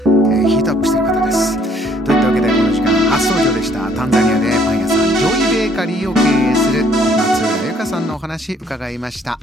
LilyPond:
<<
  \new Staff \with { instrumentName = "Supersaw synth" } { \time 4/4 \key a \major \tempo 4 = 118 <fis' fis''>16 r8 <e' e''>16 r8 <e' e''>8 <fis' fis''>8 <e' e''>16 r4 r16 | <fis' fis''>16 r8 <e' e''>16 r8 <e' e''>8 <fis' fis''>8 <e' e''>16 r4 r16 | <fis' fis''>16 r8 <e' e''>16 r8 <e' e''>8 <fis' fis''>8 <e' e''>16 r4 r16 | <fis' fis''>16 r8 <e' e''>16 r8 <e' e''>8 <fis' fis''>8 <e' e''>16 r4 r16 | }
  \new Staff \with { instrumentName = "Synth keys" } { \time 4/4 \key a \major <a cis' e' fis'>1 | <a b d' fis'>1 | <a cis' e' fis'>1 | <a b d' fis'>1 | }
>>